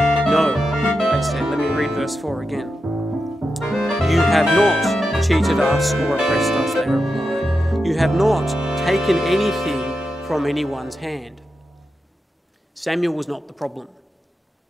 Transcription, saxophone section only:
0.00 0.14 D4 medium
0.00 0.14 A4 medium
0.00 0.14 A#4 medium
0.00 0.14 F5 loud
0.15 0.20 D4 medium
0.15 0.20 A4 medium
0.15 0.20 A#4 medium
0.15 0.20 F5 medium
0.26 0.53 D4 medium
0.26 0.53 A4 medium
0.26 0.53 A#4 medium
0.26 0.53 E5 loud
0.55 0.72 A#3 medium
0.55 0.72 F4 medium
0.55 0.71 A4 medium
0.55 0.72 D5 medium
0.72 0.83 D4 medium
0.72 0.82 A4 medium
0.72 0.83 A#4 medium
0.72 0.83 F5 medium
0.84 0.92 D4 medium
0.84 0.91 A4 medium
0.84 0.92 A#4 medium
0.84 0.92 F5 medium
0.99 1.26 C4 medium
0.99 1.26 F4 medium
0.99 1.27 A4 medium
0.99 1.26 E5 loud
1.28 1.38 C4 medium
1.28 1.40 F4 medium
1.28 1.40 A4 medium
1.28 1.40 D5 medium
1.39 1.56 G3 medium
1.39 1.56 C4 medium
1.39 1.56 E4 medium
1.39 1.56 A#4 medium
1.58 2.11 F3 medium
1.58 2.11 C4 medium
1.58 2.11 E4 medium
1.58 2.11 A4 medium
3.61 3.70 G#3 medium
3.61 3.70 D4 medium
3.61 3.70 F4 medium
3.61 3.70 A#4 medium
3.72 3.88 G#3 medium
3.72 3.88 D4 medium
3.72 3.88 F4 medium
3.72 3.88 C5 medium
3.89 3.99 A#3 medium
3.89 3.98 F4 medium
3.89 3.99 G#4 medium
3.89 3.99 D5 loud
4.00 4.15 C4 medium
4.00 4.15 F4 medium
4.00 4.15 G#4 medium
4.00 4.15 E5 medium
4.17 4.43 D4 medium
4.17 4.43 G#4 medium
4.17 4.43 A#4 medium
4.17 4.43 F5 loud
4.46 4.82 E4 loud
4.46 4.82 A#4 loud
4.46 4.82 C#5 medium
4.46 4.82 G5 loud
4.85 5.02 C#4 medium
4.85 5.01 G4 medium
4.85 5.02 A#4 medium
4.85 5.02 E5 loud
5.02 5.12 A#3 medium
5.02 5.12 E4 medium
5.02 5.12 G4 medium
5.02 5.12 D5 loud
5.13 5.21 A#3 medium
5.13 5.21 E4 medium
5.13 5.21 G4 medium
5.13 5.21 C#5 medium
5.31 5.36 G3 medium
5.31 5.36 C#4 medium
5.31 5.36 E4 medium
5.31 5.36 A4 medium
5.42 5.58 G3 medium
5.42 5.58 C#4 medium
5.42 5.58 E4 medium
5.42 5.58 A#4 medium
5.60 5.86 A3 medium
5.60 5.86 E4 medium
5.60 5.86 F4 medium
5.60 5.86 C5 loud
5.89 6.15 A3 medium
5.89 6.15 E4 medium
5.89 6.15 F4 medium
5.89 6.15 C5 medium
6.18 6.70 C4 loud
6.18 6.70 F4 medium
6.18 6.70 A4 medium
6.18 6.70 D5 loud
6.74 6.79 A3 medium
6.74 6.79 E4 medium
6.74 6.79 F4 medium
6.74 6.79 C5 medium
6.87 7.85 A#3 medium
6.87 7.85 E4 medium
6.87 7.85 G4 medium
6.87 7.85 C#5 medium
8.01 11.05 C4 medium
8.01 11.05 F4 medium
8.01 11.05 A4 medium
8.01 11.05 D5 medium

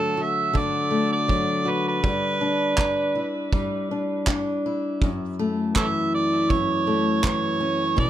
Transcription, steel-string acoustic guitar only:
0.00 0.53 D3 medium
0.00 1.27 F#3 medium
0.00 0.89 A3 medium
0.00 0.17 F#4 soft
0.17 1.64 F#4 soft
0.53 3.18 D3 medium
0.91 2.10 A3 soft
1.28 2.03 F#3 medium
1.65 2.11 F#4 soft
2.03 3.52 G3 medium
2.41 2.76 D4 medium
2.77 3.89 D4 medium
3.15 4.65 E4 medium
3.53 5.09 G3 medium
3.91 4.26 D4 soft
4.28 5.09 D4 medium
4.66 6.54 E4 medium
5.03 6.50 F#2 medium
5.39 6.86 A3 medium
5.76 7.23 E3 medium
6.51 7.99 F#2 medium
6.87 8.06 A3 medium
7.25 8.06 E3 medium
7.60 8.05 C#4 medium
7.96 8.10 B2 medium

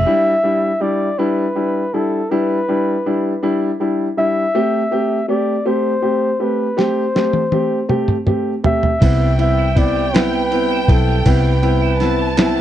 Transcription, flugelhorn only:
0.00 0.83 E5 loud
0.82 1.20 D5 medium
1.19 1.95 B4 medium
1.94 2.32 A4 medium
2.30 3.80 B4 medium
4.18 5.25 E5 loud
5.29 5.68 D5 medium
5.67 6.43 C5 medium
6.41 6.81 B4 medium
6.80 8.28 C5 medium
8.66 9.36 E5 loud
9.41 9.79 E5 loud
9.78 10.18 D5 medium
10.16 10.92 B4 medium
10.91 11.30 A4 medium
11.28 12.61 B4 medium

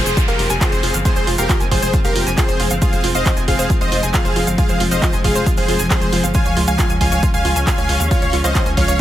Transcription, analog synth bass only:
0.06 0.15 F1 medium
0.28 0.37 F1 medium
0.39 0.48 F1 loud
0.50 0.59 F1 medium
0.72 0.81 F1 medium
0.83 0.92 F1 loud
0.94 1.04 G1 medium
1.16 1.26 F1 medium
1.27 1.37 F1 loud
1.38 1.48 F1 medium
1.60 1.70 F1 medium
1.71 1.81 F1 loud
1.82 1.92 F1 medium
2.05 2.14 F1 medium
2.16 2.25 F1 loud
2.27 2.36 F1 loud
2.49 2.58 F1 medium
2.60 2.69 F1 loud
2.71 2.80 G1 medium
2.93 3.02 F1 medium
3.04 3.13 F1 loud
3.15 3.24 F1 medium
3.37 3.46 F1 medium
3.48 3.57 F1 loud
3.59 3.68 F1 medium
3.81 3.90 F1 medium
3.92 4.01 F1 loud
4.03 4.12 F1 medium
4.25 4.34 F1 medium
4.36 4.45 F1 loud
4.47 4.57 G1 medium
4.69 4.79 F1 medium
4.80 4.90 F1 loud
4.91 5.01 F1 medium
5.13 5.23 F1 medium
5.24 5.34 F1 medium
5.35 5.45 F1 medium
5.57 5.67 F1 medium
5.69 5.78 F1 loud
5.80 5.89 F1 medium
6.02 6.11 F1 medium
6.13 6.22 F1 loud
6.24 6.33 G1 medium
6.46 6.55 C#2 medium
6.57 6.66 C#2 loud
6.68 6.77 C#2 medium
6.90 6.99 C#2 medium
7.01 7.10 C#2 loud
7.12 7.21 C#2 loud
7.34 7.43 C#2 medium
7.45 7.54 C#2 loud
7.56 7.65 C#2 medium
7.78 7.87 C#2 medium
7.89 7.98 C#2 loud
8.00 8.09 D#2 medium
8.22 8.31 C#2 medium
8.33 8.42 C#2 loud
8.44 8.54 C#2 medium
8.66 8.76 C#2 medium
8.77 8.87 C#2 medium
8.88 8.98 C#2 medium

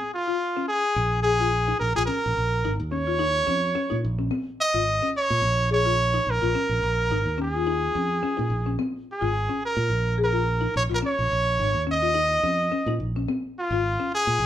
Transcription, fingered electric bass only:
0.96 1.71 A#1 loud
1.81 1.94 A#1 medium
1.97 2.08 A#1 medium
2.26 2.36 A#1 medium
2.37 2.62 A#1 medium
2.65 2.78 G#1 loud
2.80 3.41 D#2 medium
3.48 3.73 F2 medium
3.92 4.02 A#2 medium
4.05 4.29 A#1 medium
4.74 4.99 G#1 medium
5.30 5.41 A#2 loud
5.42 6.18 A#1 loud
6.27 6.41 A#1 medium
6.43 6.54 A#1 loud
6.69 6.81 A#1 medium
6.83 7.08 A#1 loud
7.10 7.24 G#1 loud
7.26 7.87 D#2 loud
7.95 8.20 F2 medium
8.39 8.49 A#2 medium
8.50 8.75 A#1 medium
9.22 9.47 G#1 medium
9.77 9.89 A#2 loud
9.90 10.66 A#1 loud
10.76 10.89 A#1 medium
10.91 11.02 A#1 medium
11.19 11.30 A#1 medium
11.32 11.56 A#1 loud
11.59 11.73 G#1 loud
11.75 12.36 D#2 medium
12.43 12.68 F2 loud
12.86 12.98 A#2 medium
13.00 13.25 A#1 medium
13.71 13.96 G#1 medium
14.27 14.38 A#2 medium
14.39 14.45 A#1 loud

